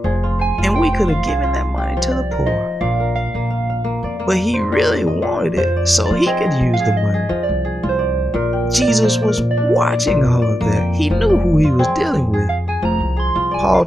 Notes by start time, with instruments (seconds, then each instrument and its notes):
Already playing: kora A#3 C5 D#5
0.04 upright bass F1, kora F3 G#4
0.23 kora F4
0.39 kora C5, soft synth lead G#5
0.58 upright bass F1, kora F4
0.74 kora C5, soft synth lead G5
0.93 kora C5
1.08 kora F4, soft synth lead F5
1.26 upright bass C2, kora G#4
1.43 kora F4
1.78 kora G4
1.97 kora F3
2.11 soft synth lead D5
2.31 kora A#4
2.46 kora F3, soft synth lead D#5
2.81 upright bass A#1, kora A#2 D5, soft synth lead F5
3.00 kora A#4
3.15 kora F5, soft synth lead F5
3.35 upright bass A#1, kora A#3
3.50 kora F5
3.70 kora F5
3.84 kora A#3
4.03 upright bass F2, kora D5
4.20 kora A#3
4.54 kora C5
4.72 kora A#2
5.07 kora D#5
5.22 kora A#2
5.57 upright bass F2, kora F3, soft synth lead C5
5.76 kora D5
6.06 soft synth lead D5
6.10 upright bass F3, kora F4
6.26 kora C4 G#4, soft synth lead D#5
6.45 kora G#4
6.61 upright bass F3
6.74 soft synth lead F5
6.80 kora G#4
6.97 soft synth lead D#5
7.14 kora G#4
7.29 upright bass F2, kora F3
7.43 soft synth lead D5
7.49 upright bass C2
7.65 kora G#4
7.83 upright bass C2, kora F4
7.89 soft synth lead C5
7.99 kora D5
8.34 upright bass A#1, kora A#2, soft synth lead A#4
8.53 kora G5
8.82 soft synth lead D5
8.88 upright bass A#2, kora A#4
9.03 kora F3 D5, soft synth lead C5
9.22 kora D5
9.28 soft synth lead A#4
9.37 upright bass A#2
9.51 soft synth lead D5
9.57 kora D4
9.92 kora D5
10.07 upright bass A#1, kora A#2
10.26 upright bass F2
10.42 kora D5
10.61 upright bass F2, kora A#3
10.76 kora G5
11.10 upright bass F1, kora F3
11.29 kora D5
11.63 upright bass F2, kora F4
11.79 kora C4 G#4
11.99 kora G#4
12.14 upright bass F2
12.33 kora G#4
12.49 soft synth lead F5
12.68 kora G#4, soft synth lead G#5
12.82 upright bass F1, kora F3, soft synth lead A#5
13.00 upright bass C2
13.17 kora G#4, soft synth lead C6
13.35 upright bass C2, kora F4
13.51 kora D5, soft synth lead G#5
13.74 soft synth lead F5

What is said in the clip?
and we could have given that money to the poor. But he really wanted it so he could use the money. Jesus was watching all of that. He knew who he was dealing with. Paul